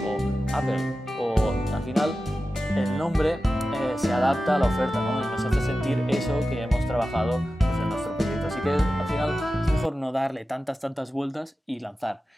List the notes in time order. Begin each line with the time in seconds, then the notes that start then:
Already playing: E3 B3 D4 G4
0.19 C2, closed hi-hat
0.48 C4, closed hi-hat, shaker
0.62 C3
0.78 snare, closed hi-hat
1.07 G4, closed hi-hat
1.36 G1 A3 B3 D4 F#4, kick, closed hi-hat, shaker
1.53 G1
1.67 closed hi-hat, shaker
1.96 G4, snare, closed hi-hat
2.26 G1, snare, closed hi-hat
2.56 D4, snare, closed hi-hat, shaker
2.70 G2
2.86 closed hi-hat
3.15 G4, kick, closed hi-hat
3.44 A2 C4 E4, kick, closed hi-hat
3.74 D4, closed hi-hat
4.03 F#2 D4 E4, snare, closed hi-hat
4.32 G4, closed hi-hat
4.48 F#3
4.61 C4 A4, kick, closed hi-hat
4.93 A2 E4, closed hi-hat
5.21 G4, closed hi-hat
5.38 A2
5.51 B1 F#4, kick, closed hi-hat
5.81 B2 D#4, closed hi-hat
6.12 B3 D#4, snare, closed hi-hat
6.27 B1
6.42 closed hi-hat
6.71 B1 D#4, kick, closed hi-hat
7.01 F#4, snare, closed hi-hat
7.15 E2
7.31 closed hi-hat
7.61 A1 C4 E4, kick, closed hi-hat
7.91 D4, closed hi-hat
8.19 F#1 D4 E4, snare, closed hi-hat
8.50 G4, closed hi-hat
8.63 F#2 A4
8.79 C4, kick, closed hi-hat
9.08 A1 E4, snare, closed hi-hat
9.27 F#4
9.38 E4, closed hi-hat
9.54 A1
9.67 B1 D#4 F#4, kick, closed hi-hat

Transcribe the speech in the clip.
O Apple, o al final el nombre eh, se adapta a la oferta, ¿no? Y nos hace sentir eso que hemos trabajado pues, en nuestro proyecto. Así que al final es mejor no darle tantas, tantas vueltas y lanzar.